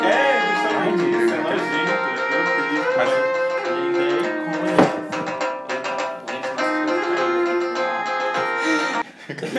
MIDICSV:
0, 0, Header, 1, 3, 480
1, 0, Start_track
1, 0, Key_signature, -4, "minor"
1, 0, Tempo, 588813
1, 1531, Time_signature, 4, 2, 24, 8
1, 7351, End_track
2, 0, Start_track
2, 0, Title_t, "Horsehead fiddle"
2, 0, Program_c, 0, 110
2, 101, Note_on_c, 0, 68, 100
2, 573, Note_on_c, 0, 65, 83
2, 585, Note_off_c, 0, 68, 0
2, 1055, Note_on_c, 0, 63, 82
2, 1067, Note_off_c, 0, 65, 0
2, 1294, Note_on_c, 0, 70, 99
2, 1306, Note_off_c, 0, 63, 0
2, 1769, Note_off_c, 0, 70, 0
2, 1774, Note_on_c, 0, 70, 105
2, 2255, Note_on_c, 0, 72, 107
2, 2267, Note_off_c, 0, 70, 0
2, 2916, Note_on_c, 0, 68, 68
2, 2928, Note_off_c, 0, 72, 0
2, 2971, Note_on_c, 0, 65, 92
2, 2983, Note_off_c, 0, 68, 0
2, 3449, Note_on_c, 0, 63, 75
2, 3461, Note_off_c, 0, 65, 0
2, 4170, Note_off_c, 0, 63, 0
2, 5361, Note_on_c, 0, 63, 80
2, 5619, Note_on_c, 0, 65, 86
2, 5632, Note_off_c, 0, 63, 0
2, 5680, Note_on_c, 0, 68, 89
2, 5692, Note_off_c, 0, 65, 0
2, 5728, Note_on_c, 0, 65, 88
2, 5740, Note_off_c, 0, 68, 0
2, 5813, Note_on_c, 0, 68, 87
2, 5825, Note_off_c, 0, 65, 0
2, 5880, Note_on_c, 0, 65, 104
2, 5893, Note_off_c, 0, 68, 0
2, 6094, Note_off_c, 0, 65, 0
2, 6345, Note_on_c, 0, 68, 83
2, 6826, Note_on_c, 0, 70, 91
2, 6838, Note_off_c, 0, 68, 0
2, 7295, Note_off_c, 0, 70, 0
2, 7304, Note_on_c, 0, 70, 84
2, 7351, Note_off_c, 0, 70, 0
2, 7351, End_track
3, 0, Start_track
3, 0, Title_t, "Pipa"
3, 0, Program_c, 1, 105
3, 94, Note_on_c, 1, 51, 80
3, 101, Note_on_c, 1, 58, 98
3, 284, Note_off_c, 1, 51, 0
3, 287, Note_off_c, 1, 58, 0
3, 331, Note_on_c, 1, 51, 68
3, 340, Note_on_c, 1, 58, 75
3, 426, Note_off_c, 1, 51, 0
3, 431, Note_off_c, 1, 58, 0
3, 449, Note_on_c, 1, 51, 65
3, 460, Note_on_c, 1, 58, 70
3, 545, Note_off_c, 1, 51, 0
3, 551, Note_off_c, 1, 58, 0
3, 567, Note_on_c, 1, 51, 94
3, 576, Note_on_c, 1, 58, 98
3, 761, Note_off_c, 1, 51, 0
3, 765, Note_off_c, 1, 58, 0
3, 801, Note_on_c, 1, 51, 67
3, 813, Note_on_c, 1, 58, 79
3, 901, Note_off_c, 1, 51, 0
3, 907, Note_off_c, 1, 58, 0
3, 916, Note_on_c, 1, 51, 73
3, 928, Note_on_c, 1, 58, 80
3, 1019, Note_off_c, 1, 51, 0
3, 1025, Note_off_c, 1, 58, 0
3, 1041, Note_on_c, 1, 51, 93
3, 1048, Note_on_c, 1, 58, 90
3, 1238, Note_off_c, 1, 51, 0
3, 1241, Note_off_c, 1, 58, 0
3, 1283, Note_on_c, 1, 51, 62
3, 1292, Note_on_c, 1, 58, 74
3, 1383, Note_off_c, 1, 51, 0
3, 1387, Note_off_c, 1, 58, 0
3, 1405, Note_on_c, 1, 51, 68
3, 1416, Note_on_c, 1, 58, 78
3, 1504, Note_off_c, 1, 51, 0
3, 1509, Note_off_c, 1, 58, 0
3, 1523, Note_on_c, 1, 53, 84
3, 1535, Note_on_c, 1, 60, 96
3, 1719, Note_off_c, 1, 53, 0
3, 1725, Note_off_c, 1, 60, 0
3, 1762, Note_on_c, 1, 53, 68
3, 1774, Note_on_c, 1, 60, 83
3, 1863, Note_off_c, 1, 53, 0
3, 1868, Note_off_c, 1, 60, 0
3, 1886, Note_on_c, 1, 53, 71
3, 1893, Note_on_c, 1, 60, 78
3, 1985, Note_off_c, 1, 53, 0
3, 1988, Note_off_c, 1, 60, 0
3, 2004, Note_on_c, 1, 53, 87
3, 2013, Note_on_c, 1, 60, 95
3, 2199, Note_off_c, 1, 53, 0
3, 2204, Note_off_c, 1, 60, 0
3, 2246, Note_on_c, 1, 53, 72
3, 2255, Note_on_c, 1, 60, 82
3, 2345, Note_off_c, 1, 53, 0
3, 2349, Note_off_c, 1, 60, 0
3, 2366, Note_on_c, 1, 53, 70
3, 2377, Note_on_c, 1, 60, 76
3, 2465, Note_off_c, 1, 53, 0
3, 2470, Note_off_c, 1, 60, 0
3, 2492, Note_on_c, 1, 53, 95
3, 2497, Note_on_c, 1, 60, 100
3, 2684, Note_off_c, 1, 53, 0
3, 2686, Note_off_c, 1, 60, 0
3, 2723, Note_on_c, 1, 53, 68
3, 2731, Note_on_c, 1, 60, 81
3, 2823, Note_off_c, 1, 53, 0
3, 2827, Note_off_c, 1, 60, 0
3, 2850, Note_on_c, 1, 53, 73
3, 2860, Note_on_c, 1, 60, 78
3, 2946, Note_off_c, 1, 53, 0
3, 2952, Note_off_c, 1, 60, 0
3, 2972, Note_on_c, 1, 53, 86
3, 2977, Note_on_c, 1, 60, 88
3, 3164, Note_off_c, 1, 53, 0
3, 3166, Note_off_c, 1, 60, 0
3, 3211, Note_on_c, 1, 53, 63
3, 3220, Note_on_c, 1, 60, 71
3, 3307, Note_off_c, 1, 53, 0
3, 3312, Note_off_c, 1, 60, 0
3, 3335, Note_on_c, 1, 53, 68
3, 3344, Note_on_c, 1, 60, 83
3, 3429, Note_off_c, 1, 53, 0
3, 3433, Note_off_c, 1, 60, 0
3, 3450, Note_on_c, 1, 48, 79
3, 3460, Note_on_c, 1, 55, 99
3, 3643, Note_off_c, 1, 48, 0
3, 3647, Note_off_c, 1, 55, 0
3, 3693, Note_on_c, 1, 48, 66
3, 3700, Note_on_c, 1, 55, 75
3, 3788, Note_off_c, 1, 48, 0
3, 3792, Note_off_c, 1, 55, 0
3, 3810, Note_on_c, 1, 48, 74
3, 3820, Note_on_c, 1, 55, 79
3, 3906, Note_off_c, 1, 48, 0
3, 3912, Note_off_c, 1, 55, 0
3, 3935, Note_on_c, 1, 48, 90
3, 3941, Note_on_c, 1, 55, 101
3, 4125, Note_off_c, 1, 48, 0
3, 4128, Note_off_c, 1, 55, 0
3, 4175, Note_on_c, 1, 48, 75
3, 4182, Note_on_c, 1, 55, 97
3, 4269, Note_off_c, 1, 48, 0
3, 4272, Note_off_c, 1, 55, 0
3, 4291, Note_on_c, 1, 48, 75
3, 4302, Note_on_c, 1, 55, 83
3, 4387, Note_off_c, 1, 48, 0
3, 4392, Note_off_c, 1, 55, 0
3, 4407, Note_on_c, 1, 48, 104
3, 4412, Note_on_c, 1, 55, 106
3, 4600, Note_off_c, 1, 48, 0
3, 4603, Note_off_c, 1, 55, 0
3, 4641, Note_on_c, 1, 48, 85
3, 4650, Note_on_c, 1, 55, 88
3, 4742, Note_off_c, 1, 48, 0
3, 4746, Note_off_c, 1, 55, 0
3, 4763, Note_on_c, 1, 48, 84
3, 4771, Note_on_c, 1, 55, 100
3, 4862, Note_off_c, 1, 48, 0
3, 4867, Note_off_c, 1, 55, 0
3, 4878, Note_on_c, 1, 48, 95
3, 4889, Note_on_c, 1, 55, 97
3, 5076, Note_off_c, 1, 48, 0
3, 5081, Note_off_c, 1, 55, 0
3, 5117, Note_on_c, 1, 48, 72
3, 5127, Note_on_c, 1, 55, 80
3, 5219, Note_off_c, 1, 48, 0
3, 5224, Note_off_c, 1, 55, 0
3, 5243, Note_on_c, 1, 48, 60
3, 5251, Note_on_c, 1, 55, 68
3, 5342, Note_off_c, 1, 48, 0
3, 5346, Note_off_c, 1, 55, 0
3, 5364, Note_on_c, 1, 53, 81
3, 5373, Note_on_c, 1, 60, 88
3, 5558, Note_off_c, 1, 53, 0
3, 5563, Note_off_c, 1, 60, 0
3, 5604, Note_on_c, 1, 53, 71
3, 5612, Note_on_c, 1, 60, 83
3, 5702, Note_off_c, 1, 53, 0
3, 5706, Note_off_c, 1, 60, 0
3, 5722, Note_on_c, 1, 53, 67
3, 5734, Note_on_c, 1, 60, 80
3, 5821, Note_off_c, 1, 53, 0
3, 5827, Note_off_c, 1, 60, 0
3, 5842, Note_on_c, 1, 53, 90
3, 5852, Note_on_c, 1, 60, 94
3, 6037, Note_off_c, 1, 53, 0
3, 6042, Note_off_c, 1, 60, 0
3, 6078, Note_on_c, 1, 53, 72
3, 6085, Note_on_c, 1, 60, 69
3, 6179, Note_off_c, 1, 53, 0
3, 6183, Note_off_c, 1, 60, 0
3, 6197, Note_on_c, 1, 53, 62
3, 6206, Note_on_c, 1, 60, 76
3, 6298, Note_off_c, 1, 53, 0
3, 6303, Note_off_c, 1, 60, 0
3, 6320, Note_on_c, 1, 53, 95
3, 6329, Note_on_c, 1, 60, 106
3, 6515, Note_off_c, 1, 53, 0
3, 6520, Note_off_c, 1, 60, 0
3, 6568, Note_on_c, 1, 53, 67
3, 6576, Note_on_c, 1, 60, 85
3, 6663, Note_off_c, 1, 53, 0
3, 6668, Note_off_c, 1, 60, 0
3, 6685, Note_on_c, 1, 53, 74
3, 6694, Note_on_c, 1, 60, 74
3, 6782, Note_off_c, 1, 53, 0
3, 6786, Note_off_c, 1, 60, 0
3, 6801, Note_on_c, 1, 53, 91
3, 6809, Note_on_c, 1, 60, 80
3, 6996, Note_off_c, 1, 53, 0
3, 7000, Note_off_c, 1, 60, 0
3, 7039, Note_on_c, 1, 53, 61
3, 7048, Note_on_c, 1, 60, 76
3, 7138, Note_off_c, 1, 53, 0
3, 7143, Note_off_c, 1, 60, 0
3, 7165, Note_on_c, 1, 53, 70
3, 7173, Note_on_c, 1, 60, 69
3, 7261, Note_off_c, 1, 53, 0
3, 7265, Note_off_c, 1, 60, 0
3, 7282, Note_on_c, 1, 51, 84
3, 7293, Note_on_c, 1, 58, 93
3, 7351, Note_off_c, 1, 51, 0
3, 7351, Note_off_c, 1, 58, 0
3, 7351, End_track
0, 0, End_of_file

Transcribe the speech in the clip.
É, Ai, justamente meu isso, Deus, é nojento, é grotesco, Mas- mas, ele ainda é icônico, assim. Eita, gente, nossas coisas caíram aqui, foi mal.